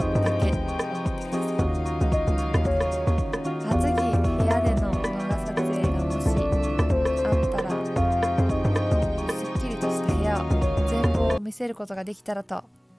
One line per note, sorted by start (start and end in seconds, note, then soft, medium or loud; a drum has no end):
0.00 0.13 F2 medium
0.00 1.55 C3 medium
0.00 1.32 F3 medium
0.00 1.55 F3 medium
0.00 1.57 G#3 medium
0.00 1.33 C4 medium
0.00 3.67 D#4 medium
0.00 1.33 G4 medium
0.00 1.34 G#4 medium
0.00 1.61 B4 medium
0.00 0.77 C5 medium
0.00 1.34 D#5 medium
0.00 1.06 D#5 loud
0.00 1.57 G5 medium
0.00 kick loud
0.00 shaker medium
0.15 0.40 G2 medium
0.15 shaker medium
0.26 cross-stick loud
0.26 high agogo medium
0.26 shaker medium
0.41 0.77 D2 medium
0.41 shaker medium
0.52 kick loud
0.52 shaker medium
0.68 high agogo medium
0.68 shaker medium
0.79 cross-stick loud
0.79 shaker medium
0.95 high agogo medium
0.95 shaker medium
1.06 kick loud
1.06 shaker medium
1.21 shaker medium
1.32 1.54 F3 medium
1.32 1.55 C4 medium
1.32 1.55 G4 medium
1.32 1.55 G#4 medium
1.32 1.55 D#5 loud
1.32 high agogo medium
1.32 shaker medium
1.48 shaker medium
1.59 1.98 D#2 loud
1.59 3.69 C#3 medium
1.59 1.92 D#3 loud
1.59 3.69 F#3 medium
1.59 3.69 A#3 medium
1.59 1.92 C#4 medium
1.59 1.92 F4 medium
1.59 1.92 F#4 medium
1.59 1.93 D#5 loud
1.59 3.69 F5 medium
1.59 kick loud
1.59 high agogo medium
1.59 shaker medium
1.74 shaker medium
1.86 high agogo medium
1.86 shaker medium
2.01 2.26 C#2 medium
2.01 2.85 D#3 medium
2.01 2.85 C#4 medium
2.01 2.85 F4 medium
2.01 2.86 F#4 medium
2.01 2.86 D#5 medium
2.01 shaker medium
2.12 2.62 D#5 loud
2.12 kick loud
2.12 high agogo medium
2.12 shaker medium
2.27 2.52 C#2 loud
2.27 shaker medium
2.38 high agogo medium
2.38 shaker medium
2.54 2.65 D#2 medium
2.54 cross-stick loud
2.54 shaker medium
2.65 3.05 D#2 loud
2.65 2.91 C#5 loud
2.65 kick loud
2.65 shaker medium
2.80 cross-stick medium
2.80 high agogo medium
2.80 shaker medium
2.92 3.42 C#5 loud
2.92 shaker loud
3.07 3.18 D#2 loud
3.07 high agogo medium
3.07 shaker medium
3.18 kick medium
3.18 shaker medium
3.33 cross-stick loud
3.33 shaker medium
3.45 3.67 D#3 medium
3.45 3.67 C#4 medium
3.45 3.67 F4 medium
3.45 3.68 F#4 medium
3.45 3.68 F5 medium
3.45 high agogo medium
3.45 shaker medium
3.60 shaker medium
3.71 4.11 E2 loud
3.71 4.04 E3 medium
3.71 5.82 E3 medium
3.71 5.82 G3 medium
3.71 5.82 B3 medium
3.71 4.04 B3 medium
3.71 7.66 D4 medium
3.71 4.04 F#4 medium
3.71 4.05 G4 medium
3.71 4.05 D5 medium
3.71 4.27 F5 loud
3.71 kick loud
3.71 high agogo medium
3.71 shaker medium
3.87 shaker soft
3.98 cross-stick loud
3.98 high agogo medium
3.98 shaker medium
4.13 4.38 E2 medium
4.13 4.97 E3 medium
4.13 4.97 B3 medium
4.13 4.98 F#4 medium
4.13 4.98 G4 medium
4.13 4.98 D5 medium
4.13 shaker medium
4.24 5.31 E5 loud
4.24 kick loud
4.24 high agogo medium
4.24 shaker medium
4.40 4.65 F2 medium
4.40 shaker medium
4.51 cross-stick loud
4.51 high agogo medium
4.51 shaker medium
4.66 5.02 C2 medium
4.66 shaker medium
4.77 kick loud
4.77 shaker medium
4.93 kick loud
4.93 high agogo medium
4.93 shaker medium
5.04 5.19 B5 medium
5.04 cross-stick loud
5.04 shaker medium
5.20 5.30 G5 medium
5.20 high agogo medium
5.20 shaker medium
5.31 5.80 E5 medium
5.31 kick medium
5.31 shaker medium
5.46 shaker medium
5.57 5.79 E3 medium
5.57 5.79 B3 medium
5.57 5.80 F#4 medium
5.57 5.80 G4 medium
5.57 5.80 C#5 loud
5.57 cross-stick loud
5.57 high agogo medium
5.57 shaker medium
5.73 shaker medium
5.84 6.23 D2 loud
5.84 10.05 C3 medium
5.84 6.16 D3 loud
5.84 10.05 F3 medium
5.84 7.68 A3 medium
5.84 6.17 C4 medium
5.84 6.17 E4 medium
5.84 6.17 F4 medium
5.84 6.17 D5 loud
5.84 7.68 E5 medium
5.84 kick loud
5.84 high agogo medium
5.84 shaker medium
5.99 shaker soft
6.10 high agogo medium
6.10 shaker medium
6.25 6.51 C2 medium
6.25 7.10 D3 medium
6.25 7.10 C4 medium
6.25 7.10 E4 medium
6.25 7.10 F4 medium
6.25 7.11 A4 medium
6.25 shaker medium
6.37 6.93 D5 loud
6.37 kick loud
6.37 high agogo medium
6.37 shaker medium
6.52 6.77 C2 loud
6.52 shaker medium
6.63 high agogo medium
6.63 shaker medium
6.79 6.89 D2 loud
6.79 cross-stick loud
6.79 shaker medium
6.90 7.29 D2 loud
6.90 7.17 C5 loud
6.90 kick loud
6.90 shaker medium
7.05 cross-stick medium
7.05 high agogo medium
7.05 shaker medium
7.17 7.67 C5 medium
7.17 shaker loud
7.32 7.42 D2 medium
7.32 high agogo medium
7.32 shaker medium
7.43 kick medium
7.43 shaker medium
7.58 cross-stick loud
7.58 shaker medium
7.69 8.23 F3 medium
7.69 10.06 G#3 medium
7.69 8.23 C4 medium
7.69 11.38 D#4 medium
7.69 8.23 G4 medium
7.69 8.23 G#4 medium
7.69 8.23 D#5 medium
7.69 10.06 G5 medium
7.69 high agogo medium
7.69 shaker medium
7.85 shaker medium
7.96 8.36 F2 loud
7.96 8.52 F5 loud
7.96 kick loud
7.96 high agogo medium
7.96 shaker medium
8.12 shaker soft
8.23 cross-stick loud
8.23 high agogo medium
8.23 shaker medium
8.38 8.63 F2 medium
8.38 9.22 F3 medium
8.38 9.22 C4 medium
8.38 9.22 G4 medium
8.38 9.23 G#4 medium
8.38 9.23 C5 medium
8.38 shaker medium
8.49 9.56 D#5 loud
8.49 kick loud
8.49 high agogo medium
8.49 shaker medium
8.65 8.90 G2 medium
8.65 shaker medium
8.75 cross-stick loud
8.75 high agogo medium
8.75 shaker medium
8.91 9.27 D2 medium
8.91 shaker medium
9.02 kick loud
9.02 shaker medium
9.18 high agogo medium
9.18 shaker medium
9.29 cross-stick loud
9.29 shaker medium
9.44 high agogo medium
9.44 shaker medium
9.55 kick loud
9.55 shaker medium
9.71 shaker medium
9.82 10.04 F3 loud
9.82 10.04 C4 medium
9.82 10.04 G4 medium
9.82 10.05 G#4 medium
9.82 10.05 D#5 loud
9.82 high agogo medium
9.82 shaker medium
9.98 shaker medium
10.08 10.48 D#2 loud
10.08 11.38 C#3 medium
10.08 10.41 D#3 loud
10.08 11.38 F#3 medium
10.08 11.38 A#3 medium
10.08 10.41 C#4 medium
10.08 10.42 F4 medium
10.08 10.42 F#4 medium
10.08 10.42 D#5 loud
10.08 11.38 F5 medium
10.08 kick loud
10.08 high agogo medium
10.08 shaker medium
10.24 shaker soft
10.35 high agogo medium
10.35 shaker medium
10.50 10.75 C#2 loud
10.50 11.34 D#3 medium
10.50 11.35 C#4 medium
10.50 11.35 F4 medium
10.50 11.35 F#4 medium
10.50 11.35 D#5 medium
10.50 shaker medium
10.61 11.17 C#5 loud
10.61 kick loud
10.61 high agogo medium
10.61 shaker medium
10.77 11.02 C#2 medium
10.77 shaker medium
10.88 high agogo medium
10.88 shaker medium
11.03 11.14 D#2 loud
11.03 cross-stick loud
11.03 shaker medium
11.14 11.38 D#2 loud
11.14 11.38 C5 loud
11.14 kick loud
11.14 shaker medium
11.30 cross-stick medium
11.30 high agogo medium
11.30 shaker medium